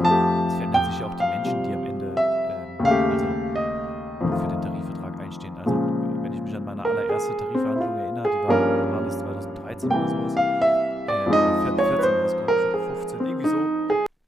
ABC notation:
X:1
M:4/4
L:1/8
Q:"Swing" 1/4=85
K:F
V:1 name="Grand piano"
a2 g f2 z e2 | f2 _e4- e z | [K:Bbm] z3 B A C [=EF] A | B z3 =g f =e =d |
e d [_c=c] B A C E A |]
V:2 name="Grand piano" clef=bass
[F,,F,A,G]4 [C,G,F]4 | [_E,,_D,A,G]4 [F,,_E,A,F]4 | [K:Bbm] [B,,D,F,A,]8 | [=G,,F,B,D]4 [C,=E,=G,B,]4 |
[F,,F,A,E]8 |]